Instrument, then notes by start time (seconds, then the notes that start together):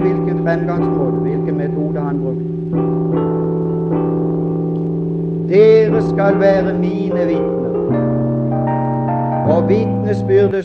tine electric piano
Already playing: E3
0.00 D4 F#4 G4
0.77 E3 D4 F#4
0.82 G4
2.73 E3 D4 F#4
2.78 G4
3.11 E3 D4 F#4
3.17 A4
3.91 E3 D4 F#4
3.96 G4
5.88 E3 D4 F#4
5.93 G4
6.28 F3 D#4 G4
6.33 G#4
7.11 G#4 C5
7.34 G4 A#4
7.75 F4 G#4
7.89 C3 A#3 D#4
7.94 D5
8.52 D#5 G5
8.67 G5 A#5
9.08 F5 A5
9.32 D#5 G5
9.45 A2 G3 C4
9.50 B4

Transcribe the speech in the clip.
hvilken fremgangsmåte, hvilken metode han brukte. Dere skal være mine vitner. Og vitnesbyrdet